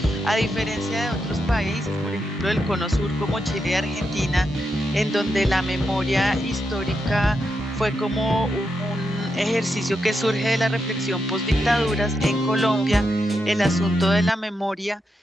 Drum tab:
CC |----------------|----------------|----------------|----------------|
HH |----------------|----------------|----------------|----------------|
SD |----------------|----------------|----------------|----------------|
T2 |--o-----------o-|--o-----------o-|--o-----------o-|----------------|
FT |o-oo--ooo-----o-|o-oo--ooo-----o-|o-oo--ooo-----o-|----------------|
BD |o-------o-------|o-------o-----o-|--------o-------|----------------|

CC |x---------------|
HH |--x-x-x-x-x-x-x-|
SD |-o--o-o-----o---|
T2 |----------------|
FT |----------------|
BD |o-------o-------|